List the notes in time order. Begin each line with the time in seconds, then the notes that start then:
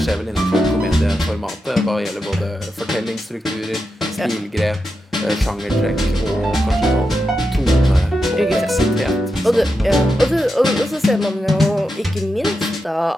0.07 E2, brush sweep, snare
0.35 F#2 D6, snare, hi-hat pedal
0.45 snare
0.52 A3 D4 D#4 F#4, snare
0.63 B1, brush sweep, snare
0.80 B5
0.91 D#2, snare, hi-hat pedal
1.08 snare
1.19 E2, snare
1.48 snare, hi-hat pedal
1.65 snare
1.76 high tom
2.05 snare, hi-hat pedal
2.21 snare
2.32 floor tom
2.61 floor tom, hi-hat pedal
2.78 snare
2.89 snare
3.06 snare
3.17 hi-hat pedal
3.45 snare
3.62 snare
3.73 snare, hi-hat pedal
4.01 snare
4.17 high tom
4.29 snare, hi-hat pedal
4.57 floor tom
4.74 floor tom
4.84 snare, hi-hat pedal
5.13 snare
5.29 snare
5.41 kick, hi-hat pedal
5.58 snare
5.69 A1 G3 B3 C4 E4, brush sweep, snare
5.78 G1
5.88 E1
5.97 E1, snare, hi-hat pedal
6.14 snare
6.25 G1 B5, brush sweep, snare
6.44 A5
6.53 D2 G5, snare, hi-hat pedal
6.70 F5, kick, snare
6.81 C2 G3 B3 C4 E4 F#5, brush sweep, snare
6.99 A4
7.09 A1 C5, snare, hi-hat pedal
7.29 F#5
7.37 B1, brush sweep, snare
7.55 kick
7.66 C2 G3 B3 C4 E4, snare, hi-hat pedal
7.83 snare
7.94 E2, brush sweep, snare
8.11 F#4
8.22 F2 B4, snare, hi-hat pedal
8.40 D5
8.50 F#2 E5, brush sweep, snare
8.68 B4
8.78 A2 G3 B3 D4 F#4, snare, hi-hat pedal
8.96 snare
9.05 G2 G3 B3 D4 F#4, brush sweep, snare
9.33 F#2, snare, hi-hat pedal
9.52 snare
9.61 D2, brush sweep, snare
9.71 B1
9.80 G1, kick
9.90 C2 G3 B3 D4 A4, snare, hi-hat pedal
10.09 snare
10.18 B1, snare
10.37 snare
10.48 hi-hat pedal
10.64 snare
10.76 snare
10.92 snare
11.04 hi-hat pedal, high tom
11.21 snare
11.48 mid tom
11.60 hi-hat pedal, mid tom
11.77 mid tom
11.88 snare
12.04 floor tom
12.16 hi-hat pedal
12.44 snare
12.61 snare
12.72 snare, hi-hat pedal